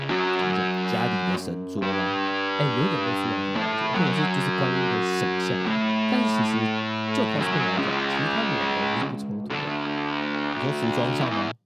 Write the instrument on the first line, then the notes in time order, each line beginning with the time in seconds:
distorted electric guitar
0.10 F#2 F#3
1.35 F#2
1.83 G2 G3
3.56 A2 A3
3.94 F#2 F#3
5.66 A2 A3
7.39 F#2 F#3
7.78 C#2 C#3
9.02 C#2
9.50 D2 D3
11.22 E2 E3